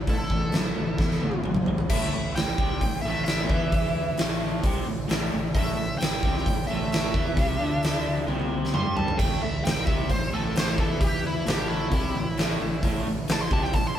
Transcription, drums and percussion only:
0.07 kick, open hi-hat
0.30 kick
0.52 snare, open hi-hat
0.98 kick, snare
1.11 snare
1.21 high tom
1.32 high tom
1.44 mid tom
1.54 mid tom
1.66 floor tom
1.78 floor tom
1.90 kick, crash
2.36 snare, open hi-hat
2.58 kick
2.81 kick, open hi-hat
3.26 snare, open hi-hat
3.50 kick
3.72 kick, open hi-hat
4.17 snare, open hi-hat
4.63 kick, open hi-hat
5.09 snare, open hi-hat
5.55 kick, open hi-hat
6.01 snare, open hi-hat
6.23 kick
6.37 snare
6.46 kick, open hi-hat
6.92 snare, open hi-hat
7.14 kick
7.37 kick, open hi-hat
7.83 snare, open hi-hat
8.28 high tom
8.40 high tom
8.65 snare
8.74 mid tom
8.97 floor tom
9.08 floor tom
9.19 kick, crash
9.65 snare, open hi-hat
9.87 kick
10.10 kick, open hi-hat
10.56 snare, open hi-hat
10.78 kick
11.01 kick, open hi-hat
11.47 snare, open hi-hat
11.91 kick, open hi-hat
12.38 snare, open hi-hat
12.83 kick, open hi-hat
13.28 snare, open hi-hat
13.51 kick
13.64 snare
13.73 kick, open hi-hat

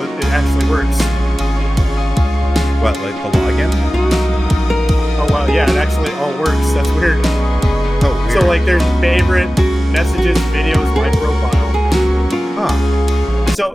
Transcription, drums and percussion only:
0.22 ride
0.61 ride
1.00 snare, ride
1.39 ride
1.77 kick, ride
2.17 kick, ride
2.56 snare, ride
2.95 ride
3.33 kick, ride
3.72 ride
4.11 snare, ride
4.50 kick, ride
4.89 kick, ride
5.28 kick, ride
5.68 snare, ride
6.06 ride
6.46 ride
6.85 ride
7.24 snare, ride
7.62 kick, ride
8.01 kick, ride
8.41 kick, ride
8.80 snare, ride
9.19 mid tom, ride
9.38 floor tom
9.57 kick, ride
9.96 ride
10.35 snare, ride
10.74 kick, ride
11.13 kick, ride
11.53 kick, ride
11.92 snare, ride
12.31 ride
12.69 ride
13.08 ride
13.47 snare, ride

